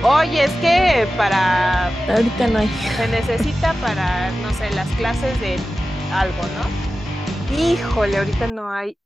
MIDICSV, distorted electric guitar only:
0, 0, Header, 1, 2, 480
1, 0, Start_track
1, 0, Tempo, 426136
1, 36, Time_signature, 4, 2, 24, 8
1, 9574, End_track
2, 0, Start_track
2, 0, Title_t, "Distorted electric guitar"
2, 0, Program_c, 0, 30
2, 53, Note_on_c, 0, 46, 103
2, 61, Note_on_c, 0, 53, 110
2, 68, Note_on_c, 0, 58, 103
2, 276, Note_off_c, 0, 46, 0
2, 287, Note_off_c, 0, 53, 0
2, 289, Note_on_c, 0, 46, 91
2, 292, Note_off_c, 0, 58, 0
2, 301, Note_on_c, 0, 53, 95
2, 305, Note_on_c, 0, 58, 97
2, 517, Note_off_c, 0, 46, 0
2, 528, Note_off_c, 0, 53, 0
2, 530, Note_on_c, 0, 46, 94
2, 535, Note_off_c, 0, 58, 0
2, 542, Note_on_c, 0, 53, 93
2, 548, Note_on_c, 0, 58, 111
2, 744, Note_off_c, 0, 46, 0
2, 753, Note_off_c, 0, 53, 0
2, 757, Note_on_c, 0, 46, 91
2, 763, Note_off_c, 0, 58, 0
2, 766, Note_on_c, 0, 53, 94
2, 776, Note_on_c, 0, 58, 83
2, 976, Note_off_c, 0, 46, 0
2, 985, Note_off_c, 0, 53, 0
2, 990, Note_on_c, 0, 46, 91
2, 994, Note_off_c, 0, 58, 0
2, 998, Note_on_c, 0, 53, 94
2, 1008, Note_on_c, 0, 58, 110
2, 1222, Note_off_c, 0, 46, 0
2, 1229, Note_off_c, 0, 53, 0
2, 1236, Note_off_c, 0, 58, 0
2, 1236, Note_on_c, 0, 46, 91
2, 1243, Note_on_c, 0, 53, 92
2, 1249, Note_on_c, 0, 58, 93
2, 1448, Note_off_c, 0, 46, 0
2, 1459, Note_off_c, 0, 53, 0
2, 1461, Note_on_c, 0, 46, 87
2, 1469, Note_off_c, 0, 58, 0
2, 1473, Note_on_c, 0, 53, 88
2, 1482, Note_on_c, 0, 58, 98
2, 1689, Note_off_c, 0, 46, 0
2, 1702, Note_on_c, 0, 46, 89
2, 1705, Note_off_c, 0, 53, 0
2, 1707, Note_off_c, 0, 58, 0
2, 1719, Note_on_c, 0, 53, 94
2, 1720, Note_on_c, 0, 58, 95
2, 1933, Note_off_c, 0, 46, 0
2, 1941, Note_off_c, 0, 53, 0
2, 1942, Note_off_c, 0, 58, 0
2, 1954, Note_on_c, 0, 48, 92
2, 1959, Note_on_c, 0, 55, 97
2, 1965, Note_on_c, 0, 60, 108
2, 2166, Note_off_c, 0, 48, 0
2, 2178, Note_off_c, 0, 55, 0
2, 2180, Note_on_c, 0, 48, 79
2, 2185, Note_off_c, 0, 60, 0
2, 2191, Note_on_c, 0, 55, 94
2, 2198, Note_on_c, 0, 60, 97
2, 2401, Note_off_c, 0, 48, 0
2, 2414, Note_off_c, 0, 55, 0
2, 2415, Note_on_c, 0, 48, 98
2, 2424, Note_off_c, 0, 60, 0
2, 2427, Note_on_c, 0, 55, 94
2, 2438, Note_on_c, 0, 60, 112
2, 2650, Note_off_c, 0, 48, 0
2, 2658, Note_off_c, 0, 55, 0
2, 2663, Note_on_c, 0, 48, 88
2, 2668, Note_off_c, 0, 60, 0
2, 2671, Note_on_c, 0, 55, 87
2, 2682, Note_on_c, 0, 60, 97
2, 2883, Note_off_c, 0, 48, 0
2, 2890, Note_off_c, 0, 55, 0
2, 2891, Note_off_c, 0, 60, 0
2, 2897, Note_on_c, 0, 48, 94
2, 2904, Note_on_c, 0, 55, 95
2, 2904, Note_on_c, 0, 60, 105
2, 3125, Note_off_c, 0, 48, 0
2, 3138, Note_off_c, 0, 55, 0
2, 3139, Note_on_c, 0, 48, 85
2, 3152, Note_off_c, 0, 60, 0
2, 3152, Note_on_c, 0, 55, 84
2, 3165, Note_on_c, 0, 60, 96
2, 3357, Note_off_c, 0, 48, 0
2, 3369, Note_off_c, 0, 55, 0
2, 3370, Note_off_c, 0, 60, 0
2, 3371, Note_on_c, 0, 48, 95
2, 3383, Note_on_c, 0, 55, 89
2, 3383, Note_on_c, 0, 60, 108
2, 3615, Note_off_c, 0, 55, 0
2, 3617, Note_off_c, 0, 48, 0
2, 3629, Note_off_c, 0, 60, 0
2, 3629, Note_on_c, 0, 55, 89
2, 3631, Note_on_c, 0, 48, 85
2, 3643, Note_on_c, 0, 60, 88
2, 3855, Note_off_c, 0, 55, 0
2, 3856, Note_off_c, 0, 48, 0
2, 3862, Note_off_c, 0, 60, 0
2, 3866, Note_on_c, 0, 43, 61
2, 3866, Note_on_c, 0, 50, 75
2, 4060, Note_off_c, 0, 43, 0
2, 4060, Note_off_c, 0, 50, 0
2, 4101, Note_on_c, 0, 43, 82
2, 4109, Note_on_c, 0, 50, 94
2, 4116, Note_on_c, 0, 55, 97
2, 4330, Note_off_c, 0, 43, 0
2, 4331, Note_off_c, 0, 50, 0
2, 4343, Note_on_c, 0, 43, 61
2, 4344, Note_on_c, 0, 50, 63
2, 4346, Note_off_c, 0, 55, 0
2, 4539, Note_off_c, 0, 43, 0
2, 4540, Note_off_c, 0, 50, 0
2, 4577, Note_on_c, 0, 46, 84
2, 4588, Note_on_c, 0, 53, 82
2, 4598, Note_on_c, 0, 58, 88
2, 5045, Note_off_c, 0, 46, 0
2, 5050, Note_on_c, 0, 48, 90
2, 5059, Note_off_c, 0, 53, 0
2, 5061, Note_off_c, 0, 58, 0
2, 5064, Note_on_c, 0, 55, 94
2, 5066, Note_on_c, 0, 60, 96
2, 5293, Note_off_c, 0, 48, 0
2, 5294, Note_on_c, 0, 43, 66
2, 5300, Note_off_c, 0, 55, 0
2, 5301, Note_off_c, 0, 60, 0
2, 5304, Note_on_c, 0, 50, 74
2, 5495, Note_off_c, 0, 43, 0
2, 5500, Note_off_c, 0, 50, 0
2, 5514, Note_on_c, 0, 46, 97
2, 5518, Note_on_c, 0, 53, 99
2, 5523, Note_on_c, 0, 58, 99
2, 5990, Note_off_c, 0, 46, 0
2, 5994, Note_on_c, 0, 48, 82
2, 5997, Note_off_c, 0, 53, 0
2, 6000, Note_off_c, 0, 58, 0
2, 6002, Note_on_c, 0, 55, 98
2, 6004, Note_on_c, 0, 60, 100
2, 6242, Note_on_c, 0, 43, 60
2, 6245, Note_off_c, 0, 48, 0
2, 6249, Note_off_c, 0, 55, 0
2, 6250, Note_off_c, 0, 60, 0
2, 6253, Note_on_c, 0, 50, 77
2, 6448, Note_off_c, 0, 43, 0
2, 6454, Note_off_c, 0, 50, 0
2, 6488, Note_on_c, 0, 43, 84
2, 6493, Note_on_c, 0, 50, 85
2, 6501, Note_on_c, 0, 55, 94
2, 6954, Note_off_c, 0, 50, 0
2, 6967, Note_on_c, 0, 50, 88
2, 6969, Note_off_c, 0, 55, 0
2, 6973, Note_off_c, 0, 43, 0
2, 6974, Note_on_c, 0, 57, 95
2, 6979, Note_on_c, 0, 62, 99
2, 7448, Note_off_c, 0, 50, 0
2, 7453, Note_on_c, 0, 43, 98
2, 7455, Note_off_c, 0, 57, 0
2, 7458, Note_off_c, 0, 62, 0
2, 7461, Note_on_c, 0, 50, 105
2, 7466, Note_on_c, 0, 55, 106
2, 7688, Note_off_c, 0, 43, 0
2, 7689, Note_off_c, 0, 50, 0
2, 7702, Note_off_c, 0, 55, 0
2, 7702, Note_on_c, 0, 43, 68
2, 7703, Note_on_c, 0, 50, 75
2, 7899, Note_off_c, 0, 43, 0
2, 7899, Note_off_c, 0, 50, 0
2, 7952, Note_on_c, 0, 43, 87
2, 7956, Note_on_c, 0, 50, 98
2, 7967, Note_on_c, 0, 55, 102
2, 8178, Note_off_c, 0, 43, 0
2, 8186, Note_off_c, 0, 50, 0
2, 8192, Note_off_c, 0, 55, 0
2, 8192, Note_on_c, 0, 43, 63
2, 8201, Note_on_c, 0, 50, 77
2, 8384, Note_off_c, 0, 43, 0
2, 8388, Note_off_c, 0, 50, 0
2, 8416, Note_on_c, 0, 46, 93
2, 8431, Note_on_c, 0, 53, 105
2, 8433, Note_on_c, 0, 58, 101
2, 8891, Note_off_c, 0, 46, 0
2, 8896, Note_on_c, 0, 48, 85
2, 8901, Note_off_c, 0, 53, 0
2, 8903, Note_off_c, 0, 58, 0
2, 8905, Note_on_c, 0, 55, 94
2, 8907, Note_on_c, 0, 60, 102
2, 9137, Note_off_c, 0, 48, 0
2, 9142, Note_off_c, 0, 55, 0
2, 9142, Note_off_c, 0, 60, 0
2, 9144, Note_on_c, 0, 43, 65
2, 9151, Note_on_c, 0, 50, 81
2, 9340, Note_off_c, 0, 43, 0
2, 9344, Note_off_c, 0, 50, 0
2, 9373, Note_on_c, 0, 46, 104
2, 9380, Note_on_c, 0, 53, 102
2, 9390, Note_on_c, 0, 58, 106
2, 9574, Note_off_c, 0, 46, 0
2, 9574, Note_off_c, 0, 53, 0
2, 9574, Note_off_c, 0, 58, 0
2, 9574, End_track
0, 0, End_of_file